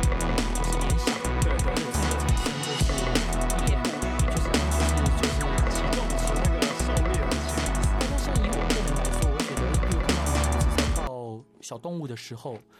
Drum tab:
CC |----------------|----------------|x---------------|----------------|
HH |x-x-x-xxxxx-x-x-|x-x-x-oxxxxxx-x-|x-x-x-xxxxx-x-x-|x-x-x-oxxxx-x-x-|
SD |-r-ro-------or--|-r-ro--o----o---|-r-ro-------or--|-r-ro--o----o---|
BD |o---------o-----|o-o-------o-----|o---------o-----|o-o-------o--o--|

CC |----------------|----------------|----------------|----------------|
HH |x-x-x-xxxxx-x-x-|x-x-x-oxxxx-x-x-|x-x-x-xxxxx-x-x-|x-x-x-oxxxx-x-x-|
SD |-r-ro-------or--|-r-ro--o----o---|-r-ro-------or--|-r-ro--o----o---|
BD |o---------o-----|o-o-------o--o--|o---------o-----|o-o-------o--o--|